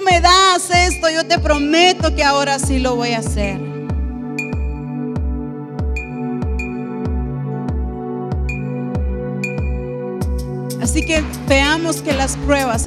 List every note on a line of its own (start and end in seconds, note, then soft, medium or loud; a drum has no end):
0.11 5.12 D3 medium
0.11 12.84 B3 medium
0.11 2.61 C#4 medium
0.11 5.12 A4 medium
0.11 kick loud
0.74 kick medium
0.91 claves medium
1.37 kick medium
1.54 claves medium
2.00 kick medium
2.63 5.13 D4 medium
2.63 kick loud
3.26 kick medium
3.44 claves soft
3.90 kick medium
4.39 claves medium
4.53 kick medium
5.16 10.18 C#3 medium
5.16 10.18 G3 medium
5.16 10.18 F#4 medium
5.16 7.66 A4 medium
5.16 kick loud
5.79 kick medium
5.96 claves medium
6.42 kick medium
6.59 claves soft
7.05 kick medium
7.68 10.19 B4 medium
7.68 kick loud
8.32 kick medium
8.49 claves medium
8.95 kick medium
9.44 claves medium
9.58 kick medium
10.21 12.84 D3 medium
10.21 12.84 C#4 medium
10.21 12.72 A4 medium
10.21 kick medium
10.21 shaker medium
10.39 shaker soft
10.70 shaker medium
10.85 kick medium
10.85 shaker soft
11.02 claves medium
11.02 shaker soft
11.15 snare medium
11.15 udu medium
11.33 shaker medium
11.48 kick medium
11.48 shaker soft
11.65 claves medium
11.65 shaker soft
11.96 shaker medium
12.11 kick medium
12.11 snare medium
12.11 shaker soft
12.28 shaker soft
12.43 udu medium
12.60 shaker medium
12.74 kick medium
12.74 shaker soft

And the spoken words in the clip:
me das esto, yo te prometo que ahora sí lo voy a hacer. Así que veamos que las pruebas